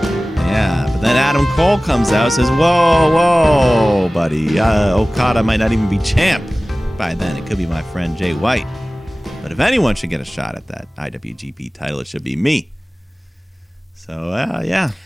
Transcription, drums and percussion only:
0.03 snare, clap, closed hi-hat, tambourine
0.37 kick, closed hi-hat, tambourine
0.46 snare
0.54 closed hi-hat, tambourine
0.87 kick, closed hi-hat, tambourine
1.06 snare, clap, closed hi-hat, tambourine
1.39 kick, closed hi-hat, tambourine
1.48 snare
1.57 kick, closed hi-hat
1.90 kick, closed hi-hat, tambourine
2.00 snare
2.08 snare, clap, closed hi-hat, tambourine
2.41 kick, closed hi-hat, tambourine
2.51 snare
2.92 kick, snare, crash
3.44 kick, snare
3.62 kick, snare, crash
4.47 snare
4.56 snare
4.65 kick, closed hi-hat, tambourine
4.97 kick, closed hi-hat, tambourine
5.16 snare, clap, closed hi-hat, tambourine
5.49 kick, closed hi-hat, tambourine
5.58 snare
5.67 kick, closed hi-hat, tambourine
6.00 kick, closed hi-hat, tambourine
6.10 snare
6.18 snare, clap, closed hi-hat, tambourine
6.51 kick, closed hi-hat, tambourine
6.61 snare
6.69 kick, closed hi-hat, tambourine
7.03 closed hi-hat
7.21 snare, clap, closed hi-hat, tambourine
7.54 kick, closed hi-hat, tambourine
7.72 kick, closed hi-hat, tambourine
8.05 kick, closed hi-hat, tambourine
8.23 snare, clap, closed hi-hat, tambourine
8.56 kick, tambourine, crash
8.66 snare
8.74 closed hi-hat, tambourine
9.07 kick, closed hi-hat, tambourine
9.25 snare, clap, closed hi-hat, tambourine
9.58 kick, closed hi-hat, tambourine
9.67 snare
9.76 kick, closed hi-hat, tambourine
10.10 kick, closed hi-hat, tambourine
10.19 snare
10.27 snare, clap, closed hi-hat, tambourine
10.60 kick, closed hi-hat, tambourine
10.70 snare
10.79 kick, closed hi-hat, tambourine
11.12 closed hi-hat, tambourine
11.30 snare, clap, closed hi-hat, tambourine
11.63 kick, closed hi-hat, tambourine
11.72 snare
11.82 kick, snare, tambourine
11.98 snare
12.14 snare, tambourine
12.24 snare
12.33 snare, clap, tambourine
12.50 snare
12.66 snare, tambourine
12.75 snare

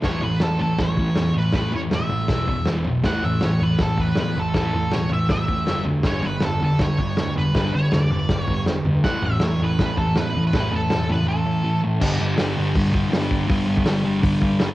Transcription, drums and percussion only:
0.02 kick, snare, floor tom
0.22 floor tom
0.40 snare, floor tom
0.59 floor tom
0.79 kick, snare, floor tom
0.97 kick, floor tom
1.16 snare, floor tom
1.34 floor tom
1.53 kick, snare, floor tom
1.72 floor tom
1.91 snare, floor tom
2.09 floor tom
2.28 kick, snare, floor tom
2.47 kick, floor tom
2.66 snare, floor tom
2.85 floor tom
3.04 kick, snare, floor tom
3.22 floor tom
3.41 snare, floor tom
3.60 floor tom
3.79 kick, snare, floor tom
3.97 kick, floor tom
4.16 snare, floor tom
4.36 floor tom
4.54 kick, snare, floor tom
4.73 floor tom
4.92 snare, floor tom
5.09 floor tom
5.29 kick, snare, floor tom
5.48 kick, floor tom
5.67 snare, floor tom
5.85 floor tom
6.03 kick, snare, floor tom
6.23 floor tom
6.40 snare, floor tom
6.60 floor tom
6.79 kick, snare, floor tom
6.98 kick, floor tom
7.17 snare, floor tom
7.36 floor tom
7.55 kick, snare, floor tom
7.74 floor tom
7.92 snare, floor tom
8.10 floor tom
8.29 kick, snare, floor tom
8.47 kick, floor tom
8.66 snare, floor tom
8.85 floor tom
9.04 kick, snare, floor tom
9.22 floor tom
9.40 snare, floor tom
9.60 floor tom
9.79 kick, snare, floor tom
9.97 kick, floor tom
10.16 snare, floor tom
10.35 floor tom
10.53 kick, snare, floor tom
10.72 floor tom
10.90 snare, floor tom
11.09 floor tom
12.01 kick, crash
12.38 snare, open hi-hat
12.76 kick, open hi-hat
12.94 kick
13.13 snare, open hi-hat
13.31 kick
13.50 kick, open hi-hat
13.78 kick
13.86 snare, open hi-hat
14.24 kick, open hi-hat
14.42 kick
14.60 snare, open hi-hat

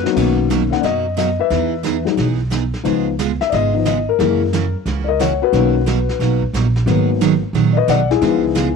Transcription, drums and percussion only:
0.06 snare
0.16 brush sweep, kick, snare, crash
0.50 snare, hi-hat pedal
0.73 snare
0.84 brush sweep, snare
1.18 snare, hi-hat pedal
1.51 brush sweep, snare
1.85 snare, hi-hat pedal
2.07 snare
2.18 brush sweep, snare
2.52 snare, hi-hat pedal
2.74 snare
2.85 brush sweep, snare
3.19 snare, hi-hat pedal
3.41 snare
3.53 brush sweep, snare
3.86 snare, hi-hat pedal
4.20 brush sweep, snare
4.53 snare, hi-hat pedal
4.87 brush sweep, snare
5.21 snare, hi-hat pedal
5.53 brush sweep, snare
5.87 snare, hi-hat pedal
6.09 snare
6.21 brush sweep, snare
6.42 kick
6.55 snare, hi-hat pedal
6.76 snare
6.87 brush sweep, snare
7.21 snare, hi-hat pedal
7.55 brush sweep, snare
7.89 snare, hi-hat pedal
8.11 snare
8.22 brush sweep, snare
8.56 snare, hi-hat pedal

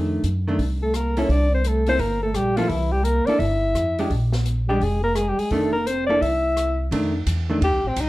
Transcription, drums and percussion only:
0.24 closed hi-hat
0.59 kick, open hi-hat
0.94 cross-stick, closed hi-hat
1.17 open hi-hat
1.29 kick, open hi-hat
1.64 closed hi-hat
1.87 open hi-hat
1.99 kick, open hi-hat
2.34 cross-stick, closed hi-hat
2.57 open hi-hat
2.69 kick, open hi-hat
3.05 closed hi-hat
3.27 open hi-hat
3.40 kick, open hi-hat
3.75 cross-stick, closed hi-hat
3.99 open hi-hat
4.10 kick, open hi-hat
4.32 snare
4.46 closed hi-hat
4.81 kick, open hi-hat
5.15 cross-stick, closed hi-hat
5.39 open hi-hat
5.51 kick, open hi-hat
5.87 closed hi-hat
6.22 kick, open hi-hat
6.57 cross-stick, closed hi-hat
6.92 kick, ride
7.27 kick, hi-hat pedal, ride
7.62 kick, ride
7.96 kick, hi-hat pedal, ride

